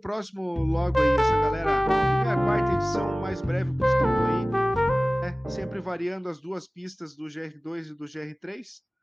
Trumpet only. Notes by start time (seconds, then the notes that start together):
0.95 C5
1.18 A4
1.65 G4
1.89 G4
2.25 F4
3.82 C5
4.04 A4
4.53 G4
4.76 A#4
4.89 C5